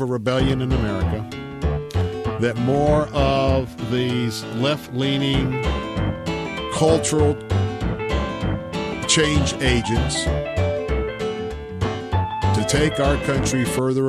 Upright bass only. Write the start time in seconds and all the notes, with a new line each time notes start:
0.39 A1
0.58 muted upright bass stroke
0.70 C#2
0.89 muted upright bass stroke
1.01 E2
1.20 muted upright bass stroke
1.32 C#2
1.51 C#2
1.63 D2
1.82 muted upright bass stroke
1.94 F#2
2.12 muted upright bass stroke
2.25 A2
2.43 muted upright bass stroke
2.57 F#2
2.74 C2
2.87 A1
3.06 muted upright bass stroke
3.17 C#2
3.36 muted upright bass stroke
3.47 E2
3.66 muted upright bass stroke
3.78 C#2
3.96 G1
5.33 A1
5.52 muted upright bass stroke
5.65 C#2
5.83 muted upright bass stroke
5.96 G1
6.15 muted upright bass stroke
6.27 C#2
6.45 C#2
6.58 D2
6.77 F#2
6.89 A2
7.06 muted upright bass stroke
7.19 F#2
7.38 muted upright bass stroke
7.50 G2
7.70 muted upright bass stroke
7.81 A1
8.00 muted upright bass stroke
8.11 C#2
8.30 muted upright bass stroke
8.42 G1
8.60 muted upright bass stroke
8.72 C#2
8.91 C#2
9.04 A1
9.21 C#2
9.35 E2
9.53 muted upright bass stroke
9.65 C#2
9.84 muted upright bass stroke
9.96 D2
10.26 D2
10.44 muted upright bass stroke
10.56 F#2
10.76 muted upright bass stroke
10.88 C2
11.07 muted upright bass stroke
11.19 F#2
11.37 F#2
11.50 D2
11.69 F#2
11.81 A2
11.99 muted upright bass stroke
12.12 F#2
12.31 muted upright bass stroke
12.43 G2
12.63 muted upright bass stroke
12.74 A1
12.93 muted upright bass stroke
13.05 C#2
13.24 muted upright bass stroke
13.35 G1
13.53 muted upright bass stroke
13.65 C#2